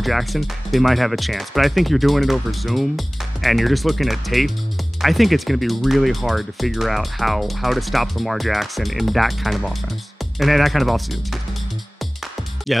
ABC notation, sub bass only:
X:1
M:4/4
L:1/16
Q:"Swing 16ths" 1/4=133
K:Ador
V:1 name="Sub bass" clef=bass
E,,,3 E,,,2 E,,,2 E,, z4 z A,,,2 A,,,- | A,,,3 A,,,2 A,,,2 A,, z2 A,,,4- A,,, A,,,- | A,,,3 A,,,2 A,,,2 A,,2 E,,6 z | z3 E,,,2 E,,,2 E,, z2 E,,,4- E,,, E,,,- |
E,,,3 E,,,2 E,,,2 E,, z4 z A,,,2 A,,,- | A,,,3 A,,,2 A,,,2 A,, z2 A,,,4- A,,, A,,,- | A,,,3 A,,,2 A,,,2 A,, z4 z E,, C,, z |]